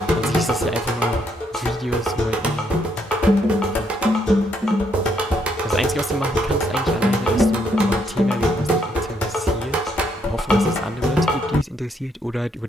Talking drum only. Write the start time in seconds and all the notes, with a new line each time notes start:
Already playing: G3
0.09 E3
0.23 D3
0.35 E3
2.45 D3
2.73 E3
3.27 G3
3.43 A3
3.51 G3
4.05 A3
4.30 G3
4.62 A3
4.71 G3
6.87 E3
7.03 G3
7.35 B3
7.41 A3
7.73 A3
7.80 G3
8.18 G3
8.45 E3
8.59 D3
8.70 E3
10.51 G3
10.65 E3
11.04 D3
11.17 E3
11.53 D3